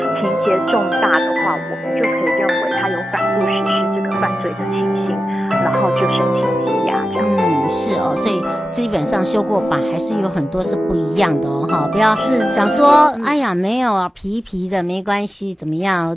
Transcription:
0.02 A1 E5 E6
0.24 C5 C6
0.45 C4 E4 E5 E6
0.68 F5 F6
0.92 C4 E4 G5 G6
1.14 A5 A6
1.36 E2 B5 B6
1.83 C4 E4
2.04 C6 C7
2.26 C4 E4 B5 B6
2.49 A5 A6
2.71 B1 G5 G6
3.17 G3 D4 G4 E5 E6
3.41 D5 D6
3.66 G3 D4 G4 E5 E6
4.12 B1 D5 D6
4.58 G3 D4 G4
5.06 G3 D4 G4
5.51 C2 E5 E6
5.73 C5 C6
5.96 G3 C4 E4 D5 D6
6.19 C5 C6
6.43 G3 C4 E4 B4 B5
6.67 A4 A5
6.91 G2 G4 G5
7.15 C5 C6
7.38 G3 C4 E4 A4 A5
7.63 B4 B5
7.90 G3 C4 E4 C5 C6
8.16 D5 D6
8.43 E2 E5 E6
8.99 A3 C4 E4
9.54 A3 C4 E4
10.10 E2
10.63 G#3 B3 E4
11.18 G#3 B3 E4
11.69 A1 E5 E6
11.93 D5 D6
12.16 A3 C4 E4 E5 E6
12.40 G5 G6
12.65 A3 C4 E4 F5 F6
12.89 E5 E6

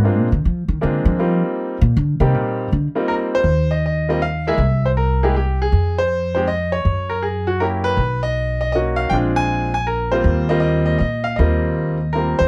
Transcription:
0.04 G2 G#3 A#3 C4 D4 F4
0.19 A#2
0.32 D3
0.45 F3
0.68 D#3
0.81 D3 G#3 A#3 C4 D4 F4
1.05 F3
1.19 G3 A#3 C4 D#4 F4
1.81 A#2
1.97 D3
2.20 C3 G3 A#3 C4 D#4 G4
2.34 A#2
2.72 D3
2.95 G3 A#3 C4 D#4 F4
3.08 A#4
3.35 C5
3.44 D#2
3.71 D#5
3.86 D#5
4.09 G3 A#3 C4 F4 D#5
4.22 F5
4.47 G#3 A#3 E4 G#4 E5
4.58 C2
4.86 C5
4.97 A#4
5.23 G#3 A#3 E4 G4 G#4
5.36 G4
5.62 G#4
5.72 F2
5.98 C5
6.35 G#3 C4 D#4 G4 C5
6.48 D#5
6.72 C#5
6.85 F#2
7.10 A#4
7.22 G#4
7.47 F#4
7.60 A#3 C#4 E4 G4 A#4
7.84 B4
7.97 B1
8.23 D#5
8.61 D#5
8.72 A#3 C#4 D#4 F#4 D#5
8.96 F5
9.10 A#1 G#3 C4 D4 F4 G5
9.36 G#5
9.74 G#5
9.87 A#4
10.12 G3 A#3 C4 F4 C5
10.24 D#2
10.49 G3 A#3 C4 F4 D#5
10.60 D#5
10.86 D#5
10.99 A#2 D#5
11.24 F5
11.36 D#2 G3 A#3 C4 F4 D#5
12.13 G3 A#3 C4 F4 A#4
12.39 E2 C5

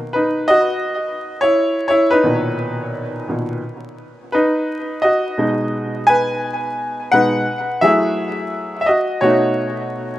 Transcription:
0.13 D#4 B4
0.48 F#4 D#5
1.41 E4 C#5
1.88 E4 C#5
2.11 D#4 B4
2.23 A#2 B2 D#3
3.28 A#2 B2 D#3
4.32 D#4 B4
5.02 F#4 D#5
5.38 B2 G#3 D#4
6.07 B4 G#5
7.12 B2 G#3 D#4 B4 F#5
7.81 F#3 A3 E4 G#4 E5
8.81 E5
8.86 F#4 D#5
9.21 B2 A3 D#4 F#4 C#5

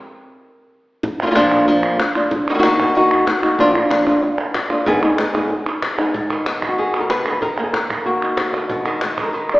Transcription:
Already playing: A#4
1.03 muted nylon-string guitar stroke, cajon bass
1.20 F3 A#3 D4 F4, cajon slap
1.26 F3 A#3 D4 F4
1.31 F3 A#3 D4 F4
1.35 A#2 F3 A#3 D4 F4, cajon slap, clap
1.51 cajon bass, clap
1.67 A#2 F3 A#3 D4 F4
1.99 muted nylon-string guitar stroke, cajon slap, clap
2.15 A#3 D4 F4, cajon slap, clap
2.31 muted nylon-string guitar stroke, cajon bass
2.50 D#3 A#3 D#4 F#4
2.54 D#3 A#3 D#4 F#4
2.58 D#3 A#3 D#4 F#4
2.63 D#3 A#3 D#4 F#4, cajon slap, clap
2.79 cajon bass, clap
2.95 D#3 A#3 D#4 F#4
3.11 clap
3.26 muted nylon-string guitar stroke, cajon slap, clap
3.42 A#3 D#4 F#4, cajon slap, clap
3.58 A#2 F3 A#3 D4 F4, cajon bass
3.74 A#3 D4 F4, clap
3.89 F3 A#3 D4 F4, cajon slap, clap
4.06 A#3 D4 F4, cajon bass, clap
4.22 muted nylon-string guitar stroke
4.38 clap
4.54 cajon slap, clap
4.70 A#3 D4 F4, clap
4.86 G#2 D#3 G#3 B3 D#4 G#4, cajon bass
5.02 G#3 B3 D#4 G#4, cajon slap, clap
5.17 G#3 B3 D#4 G#4, cajon slap, clap
5.34 G#3 B3 D#4 G#4, cajon bass, clap
5.49 muted nylon-string guitar stroke
5.66 clap
5.82 cajon slap, clap
5.98 G#3 B3 D#4 G#4, clap
6.14 G#2, cajon bass
6.30 D#3
6.46 B3, cajon slap, clap
6.62 cajon bass, clap
6.69 F#4
6.78 D#3 G#4
7.00 A#4
7.10 B2 B4, cajon slap, clap
7.26 D3, cajon slap, clap
7.31 B4
7.42 D#3 A#4, cajon bass
7.58 A#3, cajon slap, clap
7.63 G#4
7.73 A#4, cajon slap, clap
7.90 cajon bass, clap
8.06 A#3 F#4, cajon slap
8.23 D#4
8.37 D#3, cajon slap, clap
8.54 D3, cajon slap, clap
8.70 B2 D#3 G#3 F#4, cajon bass
8.85 D#3, cajon slap, clap
9.01 G#3, cajon slap, clap
9.18 G#3, cajon bass, clap
9.23 A#4
9.33 D#3 B4, cajon slap
9.49 clap
9.54 D5

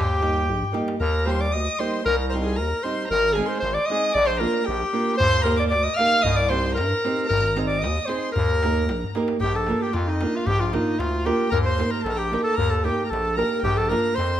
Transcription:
Already playing: D#2
0.00 G4 G5
0.20 G3 A#3 D#4 G4, darbuka tek
0.49 A#1, darbuka dum
0.62 darbuka dum
0.72 G3 A#3 D#4 G4, darbuka tek
0.88 darbuka tek
1.00 D#2 A#4 A#5
1.26 G3 A#3 D#4 G4 C5 C6
1.40 D5 D6
1.52 D2 D#5 D#6
1.78 G3 A#3 D#4 G4 C5 C6
2.05 C2 A#4 A#5
2.29 G3 C4 C5 A#5 C6
2.35 D#4 G4
2.43 G#4 G#5
2.56 D#2 A#4 A#5
2.83 G3 C4 D#4 G4 C5 C6
3.08 G#1 A#4 A#5
3.33 G#3 G#4 G#5
3.38 C4 D#4 G#4
3.46 C5 C6
3.58 C5 C6
3.63 G#1
3.74 D5 D6
3.85 D#5 D#6
3.90 G#3 C4 D#4 G#4
4.12 A#1 D5 D6
4.25 C5 C6
4.37 A#3 D4 F4 A#4 A#5
4.41 A#4
4.64 G4 G5
4.68 A#1
4.93 A#3 D4 F4 A#4
5.16 C5 C6, darbuka dum
5.21 D#2
5.42 A#3 D#4 A#4 A#5
5.46 G4, darbuka tek
5.57 D5 D6, darbuka tek
5.69 D2 D5 D6, darbuka tek
5.83 D#5 D#6
5.94 F5 F6
5.99 A#3 D#4 G4 A#4, darbuka tek
6.12 darbuka tek
6.21 C2 D#5 D#6
6.25 darbuka dum
6.36 D5 D6
6.48 C4 D#4 G4 C5 C6, darbuka tek
6.65 darbuka tek
6.75 G2 A#4 A#5, darbuka tek
7.04 C4 D#4 G4 C5, darbuka tek
7.18 darbuka tek
7.27 A#4 A#5, darbuka dum
7.31 G#1
7.56 C4 D#4 G#4 C5, darbuka tek
7.67 D5 D6, darbuka tek
7.79 D#5 D#6
7.83 D#2, darbuka tek
8.06 C4 D#4 G#4 C5 C6, darbuka tek
8.23 darbuka tek
8.32 A#4 A#5, darbuka dum
8.37 D#2
8.49 darbuka tek
8.63 A#3 D#4 G4 A#4, darbuka tek
8.76 darbuka tek
8.89 A#1, darbuka tek
9.04 darbuka dum
9.15 A#3 D#4 G4 A#4, darbuka tek
9.28 darbuka tek
9.40 A#1 G4 G5, darbuka dum
9.55 A4 A5
9.67 A#3 D4 F4 A#4, darbuka tek
9.81 G4 G5
9.93 F2 F4 F5, darbuka tek
10.08 D#4 D#5
10.21 A#3 D4 F4 A#4, darbuka tek
10.35 F4 F5
10.47 A#1 G4 G5, darbuka dum
10.60 F4 F5, darbuka tek
10.72 A#3 D4 D#4 F4 A#4 D#5, darbuka tek
10.98 D2 F4 F5, darbuka tek
11.25 A#3 D4 F4 G4 A#4 G5, darbuka tek
11.50 D#2 A#4 A#5, darbuka dum
11.64 C5 C6, darbuka tek
11.78 A#3 D#4 G4 A#4, darbuka tek
11.90 A#4 A#5
12.03 A#1 A4 A5, darbuka tek
12.09 A4 A#4 A5 A#5
12.16 G4 G5
12.31 A#3 D#4 G4 A#4, darbuka tek
12.43 A4 A5
12.54 D#2 A#4 A#5
12.59 darbuka dum
12.69 A4 A5
12.83 A#3 D#4 G4 A#4 G5
13.00 A#5, darbuka tek
13.06 A#4 A5
13.10 A#1 A4, darbuka tek
13.27 darbuka tek
13.36 A#3 D#4 G4 A#4 A#5, darbuka tek
13.54 darbuka tek
13.62 A#1 G4 G5, darbuka dum
13.76 A4 A5
13.89 A#3 D4 F4 A#4 A#5, darbuka tek
14.15 F2 C5 C6
14.19 darbuka tek

